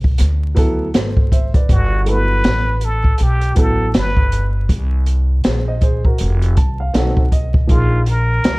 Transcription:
0.00 0.16 B1 loud
0.04 kick medium
0.18 0.91 D2 loud
0.18 snare soft
0.18 closed hi-hat medium
0.55 0.84 F#3 medium
0.55 0.85 B3 medium
0.55 0.85 E4 medium
0.55 0.86 A4 loud
0.55 kick medium
0.55 closed hi-hat medium
0.94 1.66 G#1 medium
0.94 1.30 A4 soft
0.94 1.30 C5 medium
0.94 snare loud
0.94 closed hi-hat medium
1.17 kick medium
1.31 1.53 C5 medium
1.31 1.53 E5 medium
1.31 kick medium
1.31 closed hi-hat medium
1.54 1.90 B4 medium
1.54 1.90 D5 medium
1.54 kick medium
1.54 closed hi-hat soft
1.69 2.41 G1 loud
1.69 2.11 F#4 medium
1.69 kick medium
1.69 closed hi-hat medium
2.05 2.61 F#3 medium
2.05 2.14 A3 soft
2.05 2.62 E4 soft
2.05 2.63 A4 medium
2.05 closed hi-hat medium
2.09 2.65 B3 medium
2.09 2.86 B4 loud
2.44 3.16 A1 loud
2.44 snare loud
2.44 closed hi-hat medium
2.81 3.24 A4 medium
2.81 closed hi-hat medium
3.04 kick medium
3.18 3.55 B1 loud
3.18 closed hi-hat medium
3.23 3.62 G4 medium
3.41 closed hi-hat soft
3.55 3.93 A1 medium
3.55 3.84 F#3 medium
3.55 3.85 B3 medium
3.55 3.86 E4 medium
3.55 3.86 A4 medium
3.55 kick medium
3.55 closed hi-hat medium
3.60 3.96 A4 medium
3.94 4.66 G1 medium
3.94 4.52 B4 medium
3.94 snare loud
3.94 closed hi-hat medium
4.17 kick medium
4.32 closed hi-hat medium
4.69 5.41 C2 loud
4.69 kick medium
4.69 closed hi-hat medium
5.06 closed hi-hat medium
5.44 6.16 A#1 medium
5.44 5.66 G#4 medium
5.44 5.66 C5 medium
5.44 snare loud
5.44 closed hi-hat medium
5.68 5.81 C5 medium
5.68 5.81 D#5 medium
5.81 6.04 G#4 medium
5.81 6.04 C5 medium
5.81 kick medium
5.81 closed hi-hat medium
6.05 6.41 F#4 medium
6.05 6.40 A#4 medium
6.05 kick medium
6.18 6.55 F1 loud
6.18 closed hi-hat medium
6.42 closed hi-hat soft
6.57 6.93 C2 medium
6.57 6.78 A5 medium
6.57 kick medium
6.57 closed hi-hat medium
6.80 6.93 F5 medium
6.94 7.66 B1 medium
6.94 7.22 C4 medium
6.94 7.23 D#4 medium
6.94 7.24 F#4 medium
6.94 7.24 A4 medium
6.94 7.30 F#5 medium
6.94 snare loud
6.94 closed hi-hat medium
7.17 kick medium
7.32 7.67 D#5 medium
7.32 kick medium
7.32 closed hi-hat medium
7.54 kick loud
7.67 8.41 A#1 loud
7.67 7.97 F3 medium
7.67 7.98 A#3 medium
7.67 7.98 D#4 medium
7.67 8.11 F4 medium
7.67 7.99 G#4 medium
7.67 kick medium
7.67 closed hi-hat medium
8.06 8.59 A#4 medium
8.06 closed hi-hat medium
8.44 8.59 C#2 loud
8.44 snare loud
8.44 closed hi-hat medium

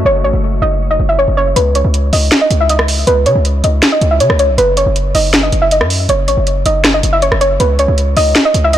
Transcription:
0.00 1.53 A3 medium
0.00 1.53 F#4 medium
0.00 1.52 C#5 medium
0.05 0.26 F#1 loud
0.05 0.22 C#5 medium
0.24 0.33 A1 loud
0.24 0.60 C#5 medium
0.33 0.61 F#1 loud
0.62 0.98 F#1 loud
0.62 0.88 D#5 medium
0.91 1.07 D#5 medium
1.00 1.27 F#1 loud
1.09 1.17 E5 medium
1.19 1.35 C#5 medium
1.28 1.55 F#1 loud
1.37 1.54 C#5 medium
1.56 1.83 C#2 loud
1.56 1.73 B4 medium
1.56 closed hi-hat medium
1.75 2.11 C#5 medium
1.75 closed hi-hat medium
1.84 2.12 C#2 loud
1.94 closed hi-hat medium
2.13 2.31 C#2 loud
2.13 2.40 D#5 medium
2.13 open hi-hat medium
2.32 snare loud
2.32 closed hi-hat medium
2.41 2.58 D#5 medium
2.51 3.05 C#2 loud
2.51 closed hi-hat medium
2.60 2.69 E5 medium
2.69 3.05 D#5 medium
2.69 closed hi-hat medium
2.79 cross-stick medium
2.88 open hi-hat medium
3.07 3.28 C#2 loud
3.07 3.24 B4 medium
3.07 closed hi-hat medium
3.26 3.35 C#3 loud
3.26 3.62 C#5 medium
3.26 closed hi-hat medium
3.35 3.63 C#2 loud
3.45 closed hi-hat medium
3.64 3.82 C#2 loud
3.64 3.90 D#5 medium
3.64 closed hi-hat medium
3.83 snare loud
3.83 closed hi-hat medium
3.92 4.09 D#5 medium
4.01 4.22 C#2 loud
4.01 closed hi-hat medium
4.11 4.19 E5 medium
4.20 4.29 C#3 loud
4.20 4.37 C#5 medium
4.20 closed hi-hat medium
4.30 4.50 C#2 loud
4.30 cross-stick medium
4.39 4.56 C#5 medium
4.39 closed hi-hat medium
4.49 4.58 B1 loud
4.58 4.85 F#1 loud
4.58 4.75 B4 medium
4.58 closed hi-hat medium
4.77 5.13 C#5 medium
4.77 closed hi-hat medium
4.86 5.13 F#1 loud
4.96 closed hi-hat medium
5.15 5.51 F#1 loud
5.15 5.41 D#5 medium
5.15 open hi-hat medium
5.34 snare loud
5.34 closed hi-hat medium
5.43 5.60 D#5 medium
5.52 5.82 F#1 loud
5.52 closed hi-hat medium
5.62 5.70 E5 medium
5.71 6.07 D#5 medium
5.71 closed hi-hat medium
5.81 6.08 F#2 loud
5.81 cross-stick medium
5.90 open hi-hat medium
6.09 6.29 F#1 loud
6.09 6.26 C#5 medium
6.09 closed hi-hat medium
6.28 6.37 A1 medium
6.28 6.63 C#5 medium
6.28 closed hi-hat medium
6.37 6.65 F#1 loud
6.47 closed hi-hat medium
6.66 7.02 F#1 loud
6.66 6.92 D#5 medium
6.66 closed hi-hat medium
6.84 cross-stick medium
6.84 snare loud
6.84 closed hi-hat medium
6.94 7.11 D#5 medium
7.03 7.31 F#1 loud
7.03 closed hi-hat medium
7.13 7.21 E5 medium
7.22 7.39 C#5 medium
7.22 closed hi-hat medium
7.32 7.59 F#1 loud
7.32 cross-stick medium
7.41 7.58 C#5 medium
7.41 closed hi-hat medium
7.60 7.87 C#2 loud
7.60 7.77 B4 medium
7.60 closed hi-hat medium
7.79 8.15 C#5 medium
7.79 closed hi-hat medium
7.88 8.15 C#2 loud
7.98 closed hi-hat medium
8.17 8.35 C#2 loud
8.17 8.43 D#5 medium
8.17 open hi-hat medium
8.35 snare loud
8.35 closed hi-hat medium
8.45 8.62 D#5 medium
8.54 8.78 C#2 loud
8.54 closed hi-hat medium
8.64 8.72 E5 medium
8.73 8.78 D#5 medium
8.73 closed hi-hat medium

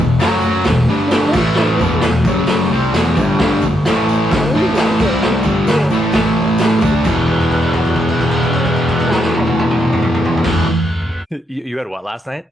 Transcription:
0.00 0.20 E1 medium
0.00 0.19 E2 medium
0.00 0.20 B2 medium
0.19 0.64 F#1 loud
0.19 0.64 F#2 medium
0.19 0.64 C#3 loud
0.19 0.66 F#3 loud
0.19 snare loud
0.19 open hi-hat medium
0.19 tambourine medium
0.42 tambourine medium
0.64 0.88 E1 medium
0.64 0.84 E2 medium
0.64 0.84 B2 medium
0.64 kick loud
0.64 snare loud
0.64 open hi-hat medium
0.64 tambourine medium
0.88 1.32 G1 loud
0.88 1.34 G2 loud
0.88 1.34 D3 medium
0.88 1.35 G3 loud
1.11 snare loud
1.11 open hi-hat medium
1.11 tambourine loud
1.33 1.77 A1 medium
1.33 1.80 A2 medium
1.33 1.80 E3 loud
1.33 1.81 A3 loud
1.33 kick loud
1.33 tambourine medium
1.33 crash loud
1.55 snare loud
1.79 2.01 E1 loud
1.79 2.02 E2 loud
1.79 2.03 B2 loud
1.79 2.03 E3 loud
1.79 kick medium
1.79 tambourine medium
2.01 2.24 E1 medium
2.01 2.22 E2 medium
2.01 2.22 B2 medium
2.01 snare loud
2.01 open hi-hat medium
2.01 tambourine medium
2.25 2.68 F#1 loud
2.25 2.71 F#2 medium
2.25 2.71 C#3 medium
2.25 2.71 F#3 loud
2.25 kick loud
2.25 tambourine medium
2.47 snare loud
2.47 open hi-hat medium
2.47 tambourine medium
2.70 2.92 C2 loud
2.70 2.94 C3 medium
2.70 2.94 G3 medium
2.70 2.94 C4 loud
2.93 3.15 E1 medium
2.93 3.16 E2 loud
2.93 3.17 B2 medium
2.93 3.17 E3 loud
2.93 snare loud
2.93 open hi-hat medium
2.93 tambourine loud
3.17 3.38 G1 loud
3.17 3.39 G2 medium
3.17 3.40 D3 medium
3.17 3.41 G3 loud
3.17 kick medium
3.17 tambourine medium
3.39 3.61 G1 loud
3.39 3.62 G2 medium
3.39 3.63 D3 loud
3.39 3.64 G3 loud
3.39 kick loud
3.39 snare loud
3.39 open hi-hat medium
3.62 3.84 G1 loud
3.62 3.82 G2 medium
3.62 kick medium
3.62 tambourine medium
3.66 3.83 D3 medium
3.85 4.28 A1 loud
3.85 4.31 A2 loud
3.85 4.32 E3 loud
3.85 4.32 A3 loud
3.85 snare loud
3.85 open hi-hat medium
3.85 tambourine medium
4.09 tambourine medium
4.31 4.52 G1 medium
4.31 4.49 G2 medium
4.31 4.50 D3 medium
4.31 kick loud
4.31 snare loud
4.31 open hi-hat medium
4.31 tambourine medium
4.54 4.97 A1 loud
4.54 4.99 A2 medium
4.54 4.99 E3 loud
4.54 4.99 A3 loud
4.75 snare loud
4.75 open hi-hat medium
4.75 tambourine loud
4.99 5.42 C2 loud
4.99 5.44 C3 loud
4.99 5.44 G3 medium
4.99 5.46 C4 medium
4.99 kick loud
4.99 tambourine medium
4.99 crash loud
5.22 snare loud
5.22 tambourine soft
5.43 5.66 G1 loud
5.43 5.66 G2 loud
5.43 5.67 D3 loud
5.43 5.67 G3 loud
5.43 kick medium
5.43 tambourine medium
5.67 5.89 G1 medium
5.67 5.87 G2 medium
5.67 5.87 D3 medium
5.67 snare loud
5.67 open hi-hat medium
5.67 tambourine medium
5.90 6.11 A1 loud
5.90 6.12 A2 medium
5.90 6.13 E3 medium
5.90 6.13 A3 loud
5.90 tambourine medium
6.12 6.78 A1 loud
6.12 6.81 A2 loud
6.12 6.82 E3 loud
6.12 6.82 A3 loud
6.12 kick loud
6.12 snare loud
6.12 open hi-hat medium
6.12 tambourine medium
6.58 snare loud
6.58 open hi-hat medium
6.58 tambourine loud
6.81 7.03 D2 medium
6.81 7.05 D3 medium
6.81 7.05 A3 medium
6.81 7.05 D4 loud
6.81 kick loud
6.81 tambourine medium
7.03 10.34 E1 loud
7.03 10.43 E2 loud
7.03 10.45 B2 loud
7.03 kick loud
7.03 crash medium
7.03 tambourine medium
7.08 10.47 E3 loud
7.28 kick medium
7.28 crash soft
7.40 crash soft
7.51 kick medium
7.51 crash soft
7.62 crash soft
7.73 kick medium
7.73 crash soft
7.85 crash soft
7.95 kick medium
7.95 crash soft
8.08 crash medium
8.20 kick medium
8.20 crash medium
8.31 crash medium
8.43 kick medium
8.43 crash medium
8.53 crash medium
8.65 kick medium
8.65 crash medium
8.76 crash medium
8.88 kick medium
8.88 crash medium
9.00 crash soft
9.11 snare loud
9.22 snare medium
9.34 high tom loud
9.47 high tom medium
9.59 high tom loud
9.71 mid tom loud
9.81 mid tom medium
9.93 mid tom loud
10.02 mid tom loud
10.15 mid tom loud
10.25 floor tom loud
10.37 floor tom loud
10.43 10.63 E1 medium
10.43 10.64 E2 loud
10.43 10.65 B2 medium
10.43 10.66 E3 medium
10.43 kick loud
10.43 snare loud
10.43 crash loud

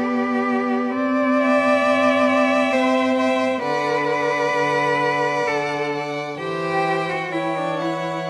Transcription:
0.00 0.90 B3 medium
0.00 0.93 G4 medium
0.00 0.94 B4 medium
0.00 0.90 D5 medium
0.93 1.73 C4 medium
0.93 2.74 D5 loud
1.39 2.27 E5 medium
1.39 2.27 G5 medium
1.84 2.63 C4 medium
2.29 3.16 E5 medium
2.29 3.15 G5 medium
2.73 3.51 C4 medium
2.73 3.61 C5 medium
3.17 3.61 E5 medium
3.17 3.60 G5 medium
3.61 4.43 D3 medium
3.61 5.49 B4 medium
3.61 4.06 D5 soft
3.61 4.06 F#5 medium
4.06 4.99 D5 medium
4.06 4.99 F#5 medium
4.54 5.36 D3 medium
5.01 5.91 D5 medium
5.01 5.90 F#5 medium
5.47 6.28 D3 medium
5.47 5.92 A4 medium
5.92 6.39 D5 medium
5.92 6.37 F#5 medium
6.38 7.29 E3 medium
6.38 7.12 G4 medium
6.38 7.29 C5 medium
6.38 7.28 G5 medium
7.10 7.34 F#4 medium
7.31 8.29 E3 medium
7.31 7.59 E4 medium
7.31 8.29 C#5 medium
7.31 7.79 G5 soft
7.58 7.83 D4 medium
7.79 8.29 E4 medium
7.79 8.29 F#5 soft

